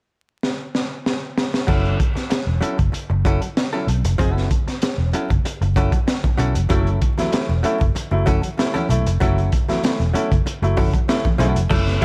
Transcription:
0.43 snare
0.75 snare
1.06 snare
1.38 snare
1.54 snare
1.67 F#1 F#3 C#4 E4 A4, kick, crash
1.85 closed hi-hat
2.00 kick, closed hi-hat
2.15 muted hollow-body jazz guitar stroke, muted fingered electric bass stroke, snare, closed hi-hat
2.30 muted hollow-body jazz guitar stroke, snare, closed hi-hat
2.47 E1
2.61 F#3 C#4 E4 A4, closed hi-hat
2.78 F#1, muted hollow-body jazz guitar stroke, kick, closed hi-hat
2.92 muted hollow-body jazz guitar stroke, closed hi-hat
3.10 F#1, muted hollow-body jazz guitar stroke
3.25 F#3 C#4 E4 A4, kick, closed hi-hat
3.42 muted hollow-body jazz guitar stroke, closed hi-hat
3.57 muted hollow-body jazz guitar stroke, snare, closed hi-hat
3.73 F#3 C#4 E4 A4
3.87 B1, muted hollow-body jazz guitar stroke, closed hi-hat
4.04 F1, muted hollow-body jazz guitar stroke, closed hi-hat
4.18 F#1 F3 C4 D#4 G#4, kick, closed hi-hat
4.30 F#3 C#4 E4 A4
4.37 snare
4.51 kick, closed hi-hat
4.67 muted fingered electric bass stroke, muted hollow-body jazz guitar stroke, snare, closed hi-hat
4.82 muted hollow-body jazz guitar stroke, snare, closed hi-hat
4.98 E1
5.13 F#3 C#4 E4 A4, closed hi-hat
5.30 F#1, muted hollow-body jazz guitar stroke, kick, closed hi-hat
5.44 muted fingered electric bass stroke, muted hollow-body jazz guitar stroke, closed hi-hat
5.61 F#1, muted hollow-body jazz guitar stroke, closed hi-hat
5.76 F#3 C#4 E4 A4, kick, closed hi-hat
5.92 muted hollow-body jazz guitar stroke, kick, closed hi-hat
6.07 muted hollow-body jazz guitar stroke, snare, closed hi-hat
6.24 muted hollow-body jazz guitar stroke, kick, closed hi-hat
6.38 B1 F#3 C#4 E4 A4, closed hi-hat
6.55 F1, muted hollow-body jazz guitar stroke, closed hi-hat
6.69 F#1 F#3 A3 C#4 E4 A4, kick, closed hi-hat, muted conga, low conga
6.87 closed hi-hat
7.02 kick, closed hi-hat
7.18 F#3 A3 E4, muted hollow-body jazz guitar stroke, muted fingered electric bass stroke, snare, closed hi-hat, high conga
7.32 A3 E4, muted hollow-body jazz guitar stroke, snare, closed hi-hat
7.49 E1, muted conga
7.63 F#3 A3 C#4 E4 A4, closed hi-hat
7.80 F#1, muted hollow-body jazz guitar stroke, kick, closed hi-hat
7.95 muted hollow-body jazz guitar stroke, closed hi-hat, muted conga
8.11 F#1 F#3 A3 E4, muted hollow-body jazz guitar stroke, muted conga
8.26 F#3 A3 C#4 E4 A4, kick, closed hi-hat, high conga
8.42 muted hollow-body jazz guitar stroke, closed hi-hat
8.57 A3 E4, muted hollow-body jazz guitar stroke, snare, closed hi-hat, muted conga
8.74 F#3 C#4 E4 A4, closed hi-hat, high conga
8.89 B1 A3 E4, muted hollow-body jazz guitar stroke, closed hi-hat, low conga
9.06 F1, muted hollow-body jazz guitar stroke, closed hi-hat
9.20 F#1 F#3 A3 C#4 E4 A4, kick, closed hi-hat, muted conga, low conga
9.38 closed hi-hat
9.52 kick, closed hi-hat
9.68 F#3 A3 E4, muted fingered electric bass stroke, muted hollow-body jazz guitar stroke, snare, closed hi-hat, high conga
9.83 A3 E4, muted hollow-body jazz guitar stroke, snare, closed hi-hat, muted conga
10.00 E1, closed hi-hat, muted conga
10.14 F#3 A3 C#4 E4 A4, closed hi-hat
10.31 F#1, muted hollow-body jazz guitar stroke, kick, closed hi-hat
10.45 muted fingered electric bass stroke, muted hollow-body jazz guitar stroke, closed hi-hat
10.62 F#1 F#3 A3 E4, muted hollow-body jazz guitar stroke, closed hi-hat, muted conga
10.77 F#3 A3 C#4 E4 A4, kick, open hi-hat, high conga
10.94 muted hollow-body jazz guitar stroke, kick, closed hi-hat
11.08 A3 E4, muted hollow-body jazz guitar stroke, snare, closed hi-hat, muted conga
11.25 muted hollow-body jazz guitar stroke, kick, muted conga, high conga
11.38 B1 F#3 A3 C#4 E4 A4, closed hi-hat, low conga
11.55 F1, muted hollow-body jazz guitar stroke, closed hi-hat
11.70 F#1 F#3 A3 C#4 E4 A4, kick, crash, low conga
11.87 snare, closed hi-hat, muted conga
12.01 F#3 A3

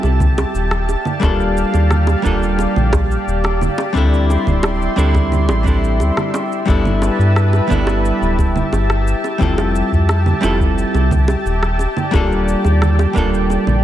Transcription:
Already playing: G3 C4 E4 F4 G4 A4 E5 A5
0.03 C2, high bongo, shaker
0.20 kick, low conga, shaker
0.38 high bongo, shaker
0.54 D#1, shaker
0.71 cross-stick, shaker
0.88 D5 F5, high bongo, shaker
1.05 low conga, shaker
1.20 D#1 G3 A#3 D4 F4, kick, high bongo, shaker
1.24 A4
1.40 shaker
1.57 shaker
1.74 D#2, high bongo, shaker
1.91 cross-stick, low conga, shaker
2.07 high bongo, shaker
2.22 D#1 G3 A#3 D4 F4, kick, shaker
2.27 A4
2.43 shaker
2.59 high bongo, shaker
2.76 A#1, low conga, shaker
2.93 kick, high bongo, shaker
3.11 shaker
3.27 D#1, shaker
3.44 cross-stick, high bongo, shaker
3.62 low conga, shaker
3.78 high bongo, shaker
3.93 D2 G3 C4 D4 E4 E5 C6, kick, shaker
3.97 A4
4.14 shaker
4.30 high bongo, shaker
4.47 D1, kick, low conga, shaker
4.63 cross-stick, high bongo, shaker
4.82 shaker
4.96 D2 G3 C4 D4 E4 A4, shaker
5.15 kick, high bongo, shaker
5.32 low conga, shaker
5.49 A1, high bongo, shaker
5.63 G3 C4 D4 E4, kick, shaker
5.68 A4
5.84 shaker
6.00 D2, high bongo, shaker
6.17 cross-stick, low conga, shaker
6.34 high bongo, shaker
6.52 shaker
6.65 G1 G3 B3 D4 E4 G4 B4 A5, kick, high bongo, shaker
6.70 A4
6.85 low conga, shaker
7.02 high bongo, shaker
7.19 G2, shaker
7.36 cross-stick, shaker
7.53 high bongo, shaker
7.68 G1 G3 B3 D4 E4, kick, low conga, shaker
7.72 A4
7.87 high bongo, shaker
8.05 shaker
8.21 D1, shaker
8.38 kick, high bongo, shaker
8.56 low conga, shaker
8.72 G1, high bongo, shaker
8.90 cross-stick, shaker
9.08 shaker
9.24 high bongo, shaker
9.38 F1 G3 C4 E4 F4, kick, low conga, shaker
9.43 A4
9.58 high bongo, shaker
9.76 shaker
9.92 F2, kick, shaker
10.09 cross-stick, high bongo, shaker
10.26 low conga, shaker
10.41 F1 G3 C4 E4 F4, high bongo, shaker
10.45 A4
10.60 kick, shaker
10.78 shaker
10.94 C2, high bongo, shaker
11.11 kick, low conga, shaker
11.28 high bongo, shaker
11.45 D#1, shaker
11.63 cross-stick, shaker
11.79 D5, high bongo, shaker
11.97 low conga, shaker
12.11 D#1 G3 A#3 D4 F4, kick, high bongo, shaker
12.16 A4
12.32 shaker
12.48 shaker
12.65 D#2, high bongo, shaker
12.82 cross-stick, low conga, shaker
12.99 high bongo, shaker
13.13 D#1 G3 A#3 D4 F4, kick, shaker
13.18 A4
13.34 shaker
13.50 high bongo, shaker
13.67 A#1, low conga, shaker

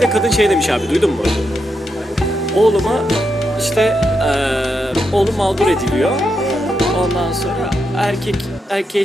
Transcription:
Already playing: F#2 E4 G4 B4
0.02 G5, ride
0.32 E2, kick, ride
0.63 ride
0.95 ride
1.24 D2, snare, ride
1.55 ride
1.87 ride
2.17 E2 B3 E4 G4, kick, ride
2.21 G4
2.48 ride
2.79 kick, ride
2.84 A4
3.09 A1, snare, ride
3.16 D5
3.41 ride
3.72 ride
3.77 E5
4.02 G1, kick, ride
4.33 ride
4.64 ride
4.93 F#1, snare, ride
5.27 ride
5.58 A4, snare, ride
5.76 G4
5.86 G1 G3 B3 E4, kick, ride
5.92 D4
6.05 G4
6.19 A4, ride
6.38 G4
6.50 D4, ride
6.69 G4
6.79 A1, snare, ride
6.85 G4
7.11 ride
7.42 ride
7.71 B1, kick, ride
8.03 ride
8.34 kick, ride

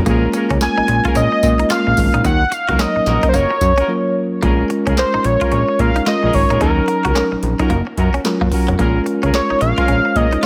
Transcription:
0.06 A#1 G#3 A#3 C#4 F4 G#4 A#4, kick, closed hi-hat, tambourine
0.14 A#4
0.33 C#4 F4 G#4 A#4, muted clean electric guitar stroke, closed hi-hat, tambourine
0.50 C#2 C#4, kick, closed hi-hat
0.61 G#5, snare, clap, closed hi-hat, tambourine
0.78 A#1 G#3 A#3 C#4 D#4 F4 A#4
0.88 A#1, muted clean electric guitar stroke, closed hi-hat
1.05 C#4 F4 G#4 A#4, kick, closed hi-hat
1.15 A#1 C#4 D#5, closed hi-hat, tambourine
1.32 muted clean electric guitar stroke
1.43 A#2 G#3 A#3 C#4 F4 A#4, kick, closed hi-hat, tambourine
1.59 D#4, closed hi-hat
1.70 F4 F5, snare, clap, closed hi-hat, tambourine
1.87 A#1, muted clean electric guitar stroke
1.97 G#1 G#3 A#3 C#4 F4 A#4, kick, open hi-hat, tambourine
2.14 A#1 D#4, closed hi-hat
2.24 D#2 D#4 F#5, kick, closed hi-hat, tambourine
2.52 F5, muted clean electric guitar stroke, closed hi-hat, tambourine
2.68 C#2 F#3 A#3 C#4 D#4 F#4 A#4, kick, closed hi-hat
2.79 C#4 D#5, snare, clap, closed hi-hat, tambourine
2.96 A#1, muted clean electric guitar stroke
3.06 A#1 C#4 D#4 F#4 A#4, snare, closed hi-hat
3.23 F#3 A#3 C#4 D#4 A#4, kick, closed hi-hat
3.29 C5
3.33 F#1 A#3 C#4 F4 F#4 A#4 C#5, closed hi-hat, tambourine
3.51 muted clean electric guitar stroke
3.61 F#2, kick, closed hi-hat, tambourine
3.77 C#4 F4 F#4 A#4, closed hi-hat
3.88 F#3 A#3 C#4 F4 A#4
4.42 A#1 G#3 A#3 C#4 F4 G#4 A#4, kick, closed hi-hat
4.70 muted clean electric guitar stroke, closed hi-hat
4.87 C#2 C#4 F4 G#4 A#4, kick, closed hi-hat
4.97 C5, snare, clap, closed hi-hat
5.14 A#1 D#4
5.24 A#1 C#5, muted clean electric guitar stroke, closed hi-hat
5.41 G#3 C#4 F4 G#4 A#4, kick, closed hi-hat
5.52 A#1 C#4, closed hi-hat
5.68 muted clean electric guitar stroke
5.79 A#2 C#4 F4 G#4 A#4 F5, kick, closed hi-hat
5.96 D#4, closed hi-hat
6.06 G#3 C#4 F4 A#4 D#5, snare, clap, closed hi-hat
6.23 A#1 C#4 F4 G#4 A#4, muted clean electric guitar stroke
6.33 G#1 G#3 C#4 F4 A#4 C#5, kick, open hi-hat
6.50 A#1 C#4 D#4 F4 G#4 A#4, closed hi-hat
6.61 D#2 F#3 C#4 D#4 F#4 A#4, kick, closed hi-hat
6.88 muted clean electric guitar stroke, closed hi-hat
7.05 C#2 C#4 D#4 F#4 A#4, kick, closed hi-hat
7.15 C#4, snare, clap, closed hi-hat
7.32 A#1, muted clean electric guitar stroke
7.43 A#1, closed hi-hat
7.59 F#3 C#4 D#4 F4 F#4 A#4, kick, closed hi-hat
7.70 F#1 A#3, closed hi-hat
7.87 muted clean electric guitar stroke
7.97 F#2 C#4 F4 F#4 A#4, kick, closed hi-hat
8.14 C#4, closed hi-hat
8.24 F#3 C#4 F4 A#4, snare, clap, closed hi-hat
8.41 F#2 A#3, kick
8.52 F#3 C#4 F4 F#4 A#4, muted clean electric guitar stroke, kick, open hi-hat
8.68 F1 F#3, closed hi-hat
8.79 A#1 G#3 A#3 C#4 F4 G#4 A#4, kick, closed hi-hat
9.06 muted clean electric guitar stroke, closed hi-hat
9.23 C#2 C#4 F4 G#4 A#4, kick, closed hi-hat
9.34 C#5, snare, clap, closed hi-hat
9.50 A#1 D#4
9.61 A#1 F5, muted clean electric guitar stroke, closed hi-hat
9.77 G#3 C#4 F4 G#4 A#4 C5, kick, closed hi-hat
9.85 A#1 C#4 C#5, closed hi-hat
10.05 muted clean electric guitar stroke
10.15 A#2 C#4 F4 G#4 A#4 D#5, kick, closed hi-hat
10.32 D#4, closed hi-hat

